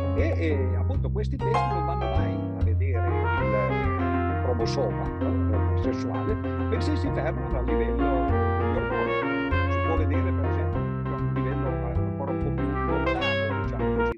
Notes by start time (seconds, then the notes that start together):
Already playing: F2 C3 C#5
0.03 C#3 G#3 C4
0.18 F2
0.49 G3 G#3 D#4
0.94 C2
1.39 C2 A#4 A#5
1.54 C5 F5 G#5 C6
1.70 G#4 G#5
2.01 G4 C#5 E5 G5
2.15 G2 E3 A#3 C#4
2.61 F2
2.94 F4
3.07 D#3 D#4 F4 G#4
3.22 D#3 D#4 F4 A#4
3.37 C2 C3 C4 C5
3.68 C3 C4 G#4 C5
3.84 F2 G4
3.99 C3 C4 F4 C5
4.14 C3 C4 C5
4.29 D#3 D#4 F4
4.60 C2 D#3 D#4 F4
4.90 D#3 D#4 F4
5.06 F2
5.21 C3 C4 C5
5.53 D#3 D#4 F4
5.68 D#3 D#4 F4
5.82 G#2 C3 C4 C5
6.14 C3 C4 C5
6.29 F2
6.44 C3 C4 C5
6.59 C3 C4 C5
6.75 D#3 D#4 F4
7.04 C2 D#3 D#4 F4
7.36 D#3 D#4 F4
7.51 A#1
7.68 A#2 A#3 A#4
7.99 C#3 C#4 F4
8.14 C#3 C#4 F4
8.28 F2 A#2 A#3 G4 A#4
8.60 A#2 A#3 G#4 A#4
8.74 A#1 A#4
8.90 A#2 A#3 A#4 C5
9.06 A#2 A#3 A#4 C#5
9.21 C#3 C#4 F4 A#4
9.51 F2 C#3 C#4 F4 C5
9.67 C#5
9.84 C#3 C#4 F4
9.97 F2
10.13 C3 C4 C5
10.43 D#3 D#4 F4
10.59 D#3 D#4 F4
10.73 C2 C3 C4 C5
11.05 C3 C4 C5
11.18 C2
11.36 C3 C4 C5
11.51 C3 C4 C5
11.66 E3 E4 G4
11.95 G2 E3 E4 G4
12.27 E3 E4 G4
12.41 C2
12.58 C3 C4 C5
12.74 G4
12.88 E3 E4 G4 A#4
13.04 E3 E4 G4 C5
13.18 G2 C3 C4 C#5
13.49 C3 C4 A#4 C5
13.64 A#1
13.79 A#2 A#3 A#4
13.96 A#2 A#3 A#4